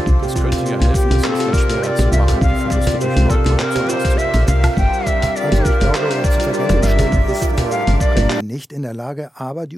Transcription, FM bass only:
0, 0, Header, 1, 2, 480
1, 0, Start_track
1, 0, Tempo, 588235
1, 52, Time_signature, 4, 2, 24, 8
1, 6858, End_track
2, 0, Start_track
2, 0, Title_t, "FM bass"
2, 0, Program_c, 0, 39
2, 52, Note_on_c, 0, 36, 102
2, 144, Note_off_c, 0, 36, 0
2, 660, Note_on_c, 0, 36, 78
2, 739, Note_off_c, 0, 36, 0
2, 902, Note_on_c, 0, 36, 101
2, 979, Note_off_c, 0, 36, 0
2, 1620, Note_on_c, 0, 34, 86
2, 1699, Note_off_c, 0, 34, 0
2, 1727, Note_on_c, 0, 36, 83
2, 1905, Note_off_c, 0, 36, 0
2, 1968, Note_on_c, 0, 36, 102
2, 2063, Note_off_c, 0, 36, 0
2, 2581, Note_on_c, 0, 36, 82
2, 2659, Note_off_c, 0, 36, 0
2, 2820, Note_on_c, 0, 36, 99
2, 2899, Note_off_c, 0, 36, 0
2, 3540, Note_on_c, 0, 34, 84
2, 3619, Note_off_c, 0, 34, 0
2, 3655, Note_on_c, 0, 36, 85
2, 3829, Note_off_c, 0, 36, 0
2, 3890, Note_on_c, 0, 31, 102
2, 3984, Note_off_c, 0, 31, 0
2, 4503, Note_on_c, 0, 31, 83
2, 4580, Note_off_c, 0, 31, 0
2, 4742, Note_on_c, 0, 31, 103
2, 4819, Note_off_c, 0, 31, 0
2, 5463, Note_on_c, 0, 29, 79
2, 5540, Note_off_c, 0, 29, 0
2, 5573, Note_on_c, 0, 31, 84
2, 5748, Note_off_c, 0, 31, 0
2, 5812, Note_on_c, 0, 31, 98
2, 5904, Note_off_c, 0, 31, 0
2, 6422, Note_on_c, 0, 31, 87
2, 6500, Note_off_c, 0, 31, 0
2, 6664, Note_on_c, 0, 31, 105
2, 6740, Note_off_c, 0, 31, 0
2, 6858, End_track
0, 0, End_of_file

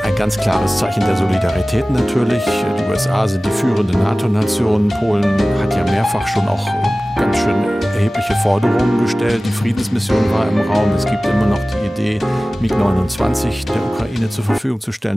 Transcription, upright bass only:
0, 0, Header, 1, 3, 480
1, 0, Start_track
1, 0, Key_signature, -3, "major"
1, 0, Tempo, 487013
1, 39, Time_signature, 3, 2, 24, 8
1, 14371, End_track
2, 0, Start_track
2, 0, Title_t, "Upright bass"
2, 0, Program_c, 0, 32
2, 25, Note_on_c, 0, 32, 75
2, 497, Note_off_c, 0, 32, 0
2, 510, Note_on_c, 0, 30, 81
2, 810, Note_off_c, 0, 30, 0
2, 991, Note_on_c, 0, 33, 76
2, 1459, Note_off_c, 0, 33, 0
2, 1475, Note_on_c, 0, 37, 71
2, 1941, Note_off_c, 0, 37, 0
2, 1949, Note_on_c, 0, 39, 76
2, 2417, Note_off_c, 0, 39, 0
2, 2428, Note_on_c, 0, 41, 78
2, 2896, Note_off_c, 0, 41, 0
2, 2907, Note_on_c, 0, 48, 75
2, 3206, Note_off_c, 0, 48, 0
2, 3387, Note_on_c, 0, 46, 77
2, 3854, Note_off_c, 0, 46, 0
2, 3872, Note_on_c, 0, 44, 75
2, 4337, Note_off_c, 0, 44, 0
2, 4343, Note_on_c, 0, 41, 74
2, 4811, Note_off_c, 0, 41, 0
2, 4819, Note_on_c, 0, 38, 81
2, 5289, Note_off_c, 0, 38, 0
2, 5299, Note_on_c, 0, 36, 74
2, 5768, Note_off_c, 0, 36, 0
2, 5781, Note_on_c, 0, 34, 77
2, 6249, Note_off_c, 0, 34, 0
2, 6256, Note_on_c, 0, 32, 89
2, 6726, Note_off_c, 0, 32, 0
2, 6733, Note_on_c, 0, 35, 77
2, 7205, Note_off_c, 0, 35, 0
2, 7217, Note_on_c, 0, 39, 83
2, 7687, Note_off_c, 0, 39, 0
2, 7702, Note_on_c, 0, 43, 80
2, 8000, Note_off_c, 0, 43, 0
2, 8173, Note_on_c, 0, 44, 85
2, 8644, Note_off_c, 0, 44, 0
2, 8660, Note_on_c, 0, 46, 82
2, 9128, Note_off_c, 0, 46, 0
2, 9140, Note_on_c, 0, 44, 82
2, 9608, Note_off_c, 0, 44, 0
2, 9626, Note_on_c, 0, 43, 85
2, 10091, Note_off_c, 0, 43, 0
2, 10103, Note_on_c, 0, 41, 75
2, 10570, Note_off_c, 0, 41, 0
2, 10584, Note_on_c, 0, 37, 77
2, 10744, Note_off_c, 0, 37, 0
2, 10744, Note_on_c, 0, 36, 50
2, 10897, Note_off_c, 0, 36, 0
2, 11067, Note_on_c, 0, 36, 73
2, 11533, Note_off_c, 0, 36, 0
2, 11546, Note_on_c, 0, 38, 74
2, 12014, Note_off_c, 0, 38, 0
2, 12024, Note_on_c, 0, 36, 83
2, 12181, Note_off_c, 0, 36, 0
2, 12181, Note_on_c, 0, 33, 50
2, 12340, Note_off_c, 0, 33, 0
2, 12346, Note_on_c, 0, 30, 58
2, 12497, Note_off_c, 0, 30, 0
2, 12505, Note_on_c, 0, 35, 76
2, 12975, Note_off_c, 0, 35, 0
2, 12985, Note_on_c, 0, 37, 71
2, 13456, Note_off_c, 0, 37, 0
2, 13468, Note_on_c, 0, 41, 79
2, 13768, Note_off_c, 0, 41, 0
2, 13952, Note_on_c, 0, 44, 77
2, 14371, Note_off_c, 0, 44, 0
2, 14371, End_track
3, 0, Start_track
3, 0, Title_t, "Muted upright bass strokes"
3, 831, Note_on_c, 9, 29, 37
3, 930, Note_off_c, 9, 29, 0
3, 3231, Note_on_c, 9, 29, 35
3, 3330, Note_off_c, 9, 29, 0
3, 8022, Note_on_c, 9, 29, 36
3, 8120, Note_off_c, 9, 29, 0
3, 13794, Note_on_c, 9, 29, 36
3, 13892, Note_off_c, 9, 29, 0
3, 14371, End_track
0, 0, End_of_file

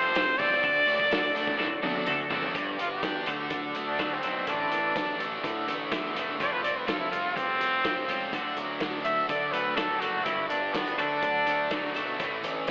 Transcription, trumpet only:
0, 0, Header, 1, 2, 480
1, 0, Start_track
1, 0, Key_signature, 2, "major"
1, 0, Tempo, 481928
1, 630, Time_signature, 4, 2, 24, 8
1, 12650, End_track
2, 0, Start_track
2, 0, Title_t, "Trumpet"
2, 0, Program_c, 0, 56
2, 0, Note_on_c, 0, 72, 106
2, 382, Note_on_c, 0, 74, 119
2, 397, Note_off_c, 0, 72, 0
2, 2057, Note_off_c, 0, 74, 0
2, 2795, Note_on_c, 0, 65, 89
2, 2899, Note_off_c, 0, 65, 0
2, 2905, Note_on_c, 0, 67, 74
2, 3250, Note_off_c, 0, 67, 0
2, 3856, Note_on_c, 0, 62, 82
2, 4126, Note_on_c, 0, 60, 82
2, 4140, Note_off_c, 0, 62, 0
2, 4470, Note_on_c, 0, 62, 99
2, 4485, Note_off_c, 0, 60, 0
2, 5394, Note_off_c, 0, 62, 0
2, 6394, Note_on_c, 0, 74, 106
2, 6495, Note_on_c, 0, 71, 87
2, 6510, Note_off_c, 0, 74, 0
2, 6601, Note_off_c, 0, 71, 0
2, 6607, Note_on_c, 0, 74, 84
2, 6739, Note_on_c, 0, 71, 66
2, 6754, Note_off_c, 0, 74, 0
2, 6840, Note_off_c, 0, 71, 0
2, 6846, Note_on_c, 0, 65, 79
2, 6959, Note_off_c, 0, 65, 0
2, 6965, Note_on_c, 0, 64, 81
2, 7077, Note_off_c, 0, 64, 0
2, 7083, Note_on_c, 0, 65, 93
2, 7327, Note_on_c, 0, 60, 114
2, 7342, Note_off_c, 0, 65, 0
2, 8264, Note_off_c, 0, 60, 0
2, 9008, Note_on_c, 0, 76, 95
2, 9247, Note_off_c, 0, 76, 0
2, 9258, Note_on_c, 0, 74, 86
2, 9483, Note_on_c, 0, 71, 79
2, 9498, Note_off_c, 0, 74, 0
2, 9720, Note_on_c, 0, 69, 86
2, 9734, Note_off_c, 0, 71, 0
2, 9964, Note_on_c, 0, 66, 80
2, 9979, Note_off_c, 0, 69, 0
2, 10201, Note_on_c, 0, 64, 81
2, 10216, Note_off_c, 0, 66, 0
2, 10441, Note_off_c, 0, 64, 0
2, 10447, Note_on_c, 0, 62, 88
2, 10695, Note_on_c, 0, 59, 79
2, 10710, Note_off_c, 0, 62, 0
2, 10935, Note_off_c, 0, 59, 0
2, 10947, Note_on_c, 0, 62, 103
2, 11883, Note_off_c, 0, 62, 0
2, 12650, End_track
0, 0, End_of_file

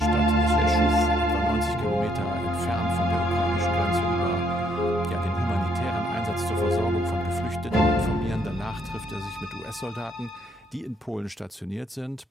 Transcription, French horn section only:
0, 0, Header, 1, 2, 480
1, 0, Start_track
1, 0, Key_signature, -1, "minor"
1, 0, Tempo, 594059
1, 1455, Time_signature, 5, 2, 24, 8
1, 9665, End_track
2, 0, Start_track
2, 0, Title_t, "French horn section"
2, 0, Program_c, 0, 60
2, 483, Note_on_c, 0, 53, 49
2, 484, Note_on_c, 0, 69, 49
2, 655, Note_off_c, 0, 53, 0
2, 655, Note_off_c, 0, 69, 0
2, 1454, Note_on_c, 0, 53, 45
2, 1459, Note_on_c, 0, 68, 43
2, 1622, Note_off_c, 0, 53, 0
2, 1625, Note_off_c, 0, 68, 0
2, 2890, Note_on_c, 0, 53, 37
2, 2895, Note_on_c, 0, 68, 34
2, 3059, Note_off_c, 0, 53, 0
2, 3063, Note_off_c, 0, 68, 0
2, 3854, Note_on_c, 0, 53, 33
2, 3854, Note_on_c, 0, 68, 35
2, 4022, Note_off_c, 0, 53, 0
2, 4022, Note_off_c, 0, 68, 0
2, 5292, Note_on_c, 0, 53, 32
2, 5295, Note_on_c, 0, 68, 30
2, 5460, Note_off_c, 0, 53, 0
2, 5463, Note_off_c, 0, 68, 0
2, 6236, Note_on_c, 0, 69, 50
2, 6237, Note_on_c, 0, 53, 45
2, 6448, Note_off_c, 0, 69, 0
2, 6449, Note_off_c, 0, 53, 0
2, 9665, End_track
0, 0, End_of_file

